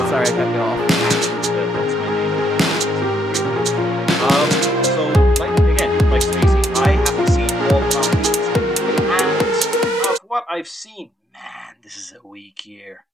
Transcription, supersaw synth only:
0, 0, Header, 1, 2, 480
1, 0, Start_track
1, 0, Tempo, 425532
1, 46, Time_signature, 4, 2, 24, 8
1, 11488, End_track
2, 0, Start_track
2, 0, Title_t, "Supersaw synth"
2, 0, Program_c, 0, 81
2, 0, Note_on_c, 0, 53, 73
2, 45, Note_on_c, 0, 62, 73
2, 45, Note_on_c, 0, 70, 87
2, 46, Note_on_c, 0, 46, 77
2, 1922, Note_off_c, 0, 53, 0
2, 1947, Note_off_c, 0, 46, 0
2, 1947, Note_off_c, 0, 62, 0
2, 1967, Note_on_c, 0, 44, 80
2, 1967, Note_on_c, 0, 51, 73
2, 1967, Note_on_c, 0, 60, 72
2, 3867, Note_off_c, 0, 44, 0
2, 3867, Note_off_c, 0, 51, 0
2, 3868, Note_off_c, 0, 60, 0
2, 3886, Note_on_c, 0, 46, 76
2, 3886, Note_on_c, 0, 53, 68
2, 3886, Note_on_c, 0, 61, 68
2, 4801, Note_off_c, 0, 70, 0
2, 4837, Note_off_c, 0, 46, 0
2, 4837, Note_off_c, 0, 53, 0
2, 4837, Note_off_c, 0, 61, 0
2, 4847, Note_on_c, 0, 72, 82
2, 4848, Note_on_c, 0, 48, 72
2, 4848, Note_on_c, 0, 55, 71
2, 4848, Note_on_c, 0, 64, 66
2, 5797, Note_off_c, 0, 48, 0
2, 5797, Note_off_c, 0, 64, 0
2, 5797, Note_off_c, 0, 72, 0
2, 5798, Note_off_c, 0, 55, 0
2, 5806, Note_on_c, 0, 41, 80
2, 5806, Note_on_c, 0, 68, 90
2, 5807, Note_on_c, 0, 53, 74
2, 5807, Note_on_c, 0, 63, 74
2, 7707, Note_off_c, 0, 41, 0
2, 7707, Note_off_c, 0, 63, 0
2, 7707, Note_off_c, 0, 68, 0
2, 7725, Note_on_c, 0, 70, 89
2, 7726, Note_on_c, 0, 46, 81
2, 7726, Note_on_c, 0, 62, 73
2, 9608, Note_off_c, 0, 53, 0
2, 9627, Note_off_c, 0, 46, 0
2, 9627, Note_off_c, 0, 62, 0
2, 9647, Note_on_c, 0, 44, 82
2, 9647, Note_on_c, 0, 51, 74
2, 9647, Note_on_c, 0, 60, 75
2, 11488, Note_off_c, 0, 44, 0
2, 11488, Note_off_c, 0, 51, 0
2, 11488, Note_off_c, 0, 60, 0
2, 11488, Note_off_c, 0, 70, 0
2, 11488, End_track
0, 0, End_of_file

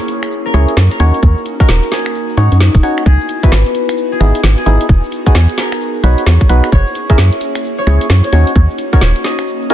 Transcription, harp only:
0, 0, Header, 1, 2, 480
1, 0, Start_track
1, 0, Tempo, 458015
1, 1287, Time_signature, 4, 2, 24, 8
1, 10202, End_track
2, 0, Start_track
2, 0, Title_t, "Harp"
2, 0, Program_c, 0, 46
2, 0, Note_on_c, 0, 68, 93
2, 0, Note_on_c, 0, 70, 103
2, 0, Note_on_c, 0, 73, 94
2, 220, Note_off_c, 0, 68, 0
2, 474, Note_off_c, 0, 70, 0
2, 478, Note_on_c, 0, 70, 96
2, 953, Note_off_c, 0, 70, 0
2, 957, Note_on_c, 0, 70, 96
2, 1674, Note_off_c, 0, 70, 0
2, 1678, Note_on_c, 0, 70, 91
2, 1760, Note_off_c, 0, 73, 0
2, 2007, Note_on_c, 0, 68, 92
2, 2488, Note_on_c, 0, 63, 93
2, 3204, Note_off_c, 0, 68, 0
2, 3209, Note_on_c, 0, 68, 100
2, 3600, Note_on_c, 0, 71, 91
2, 3662, Note_off_c, 0, 70, 0
2, 4315, Note_off_c, 0, 68, 0
2, 4319, Note_on_c, 0, 68, 97
2, 4794, Note_off_c, 0, 68, 0
2, 4798, Note_on_c, 0, 68, 99
2, 5322, Note_off_c, 0, 63, 0
2, 5514, Note_off_c, 0, 68, 0
2, 5518, Note_on_c, 0, 68, 92
2, 5747, Note_off_c, 0, 71, 0
2, 5848, Note_on_c, 0, 70, 93
2, 6327, Note_on_c, 0, 73, 96
2, 7044, Note_off_c, 0, 73, 0
2, 7048, Note_on_c, 0, 73, 101
2, 7438, Note_on_c, 0, 76, 93
2, 7901, Note_off_c, 0, 68, 0
2, 8071, Note_off_c, 0, 70, 0
2, 8154, Note_off_c, 0, 73, 0
2, 8158, Note_on_c, 0, 73, 100
2, 8634, Note_off_c, 0, 73, 0
2, 8638, Note_on_c, 0, 73, 98
2, 9244, Note_off_c, 0, 76, 0
2, 9354, Note_off_c, 0, 73, 0
2, 9358, Note_on_c, 0, 73, 96
2, 9685, Note_on_c, 0, 75, 97
2, 10166, Note_on_c, 0, 80, 99
2, 10202, Note_off_c, 0, 73, 0
2, 10202, Note_off_c, 0, 75, 0
2, 10202, Note_off_c, 0, 80, 0
2, 10202, End_track
0, 0, End_of_file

